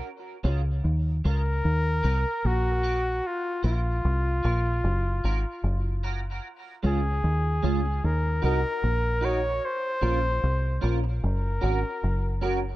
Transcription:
X:1
M:4/4
L:1/16
Q:"Swing 16ths" 1/4=75
K:Db
V:1 name="Flugelhorn"
z6 B6 G4 | F2 F12 z2 | z2 A6 B2 B4 d2 | c6 z2 B6 z2 |]
V:2 name="Clean electric guitar"
z2 [A,DF]2 z2 [A,DF]2 z2 [EGB]2 z2 [EGB]2 | z2 [DFB]2 z2 [DFB]2 z2 [DGB]2 z2 [DGB]2 | z2 [A,DF]2 z2 [A,DF]2 z2 [EGB]2 z2 [EGB]2 | z2 [DFB]2 z2 [DFB]2 z2 [DGB]2 z2 [DGB]2 |]
V:3 name="Fingered electric bass" clef=bass
z2 D,,2 E,,2 D,,2 E,,2 C,, z B,,,4 | z2 B,,,2 C,,2 B,,,2 G,,,2 A,,, z G,,,4 | z2 D,,2 E,,2 D,,2 E,,2 C,, z B,,,4 | z2 B,,,2 C,,2 B,,,2 G,,,2 A,,, z G,,,4 |]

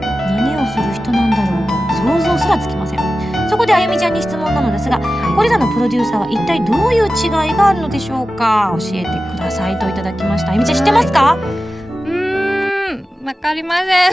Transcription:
X:1
M:3/4
L:1/16
Q:1/4=158
K:D
V:1 name="Grand piano"
f2 e2 f2 g2 a4 | g2 a4 b2 a2 e2 | f2 a6 a4 | f4 e2 d2 z4 |
=f6 d'2 c'4 | b4 _b4 _a4 | a4 b4 a4- | a8- a2 z2 |
f4 e2 f2 a4 | e2 f2 e d3 c2 B2 | A12 |]
V:2 name="Grand piano"
C,,4 [A,E]4 [G,A,E]4 | C,,4 [A,E]4 [G,A,E]4 | D,,4 [A,F]4 [F,A,F]4 | A,,4 [A,F]4 [F,A,F]4 |
D,,4 [B,_A]4 [=F,B,A]4 | D,4 [B,_A]4 [=F,B,A]4 | D,,4 [A,A]4 [F,A,A]4 | A,,4 [A,A]4 [F,A,A]4 |
^D,,4 [B,A]4 [F,B,A]4 | E,,4 [B,G]4 [G,B,G]4 | A,,4 [DF]4 [A,DF]4 |]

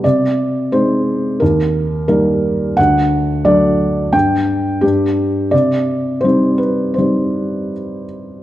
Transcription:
X:1
M:4/4
L:1/8
Q:1/4=87
K:Ablyd
V:1 name="Felt piano"
d2 c2 B2 B2 | ^f2 d2 g2 G2 | d2 c =B c3 z |]
V:2 name="Felt piano" clef=bass
C,2 [A,CE]2 E,,2 [G,B,E]2 | D,,2 [^F,=A,D]2 G,,2 G,,2 | C,2 [G,CE]2 [G,CE]2 z2 |]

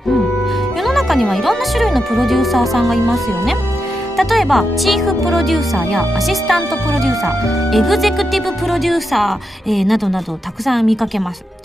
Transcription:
X:1
M:4/4
L:1/16
Q:1/4=94
K:G
V:1 name="Violin section"
[DBf]16 | [Ceb]12 [E^d^g]4 | [_Egd']16 | [Fea]16 |]
V:2 name="Flugelhorn"
B4 e4 d4 d4 | c3 B3 G6 z4 | _B4 _e4 d3 =f3 ^f2- | f12 z4 |]
V:3 name="Tine electric piano"
[A,FGB]6 z8 [A,FGB]2 | [A,EGA]6 z6 [B,E^G^d]2 [B,EGd]2 | [_B,_EGd]6 z8 [B,EGd]2 | [CE=F^Fd]6 z8 [CEFd]2 |]
V:4 name="Fingered electric bass" clef=bass
G,,,4 z D,,2 z3 B,,,2 z G,,, E,,,2 | =F,,,4 z C,,2 z3 G,,,2 E,,,4 | _E,,4 z _B,,,2 z3 A,,,2 z G,,, ^C,,2 | D,,4 z A,,,2 z3 F,,,3 z3 |]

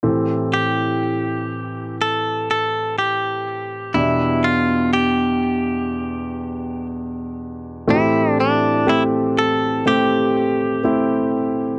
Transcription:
X:1
M:4/4
L:1/8
Q:1/4=61
K:Am
V:1 name="Clean electric guitar"
z G3 A A G2 | E F G4 z2 | E D E A G3 z |]
V:2 name="Grand piano"
[CGA]8 | [DGe]8 | [A,C^FG]2 [A,CG]2 [A,CG]2 [A,CE]2 |]
V:3 name="Grand piano" clef=bass
[A,,E,]8 | [E,,B,,]8 | [A,,E,]8 |]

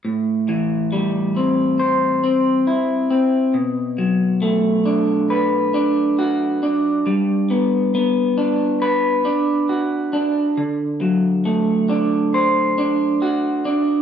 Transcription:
X:1
M:4/4
L:1/8
Q:1/4=68
K:Ador
V:1 name="Clean electric guitar"
A,, E, G, C c C E C | B,, F, A, D B D F D | G, B, B, D B D F D | D, F, A, D c D F D |]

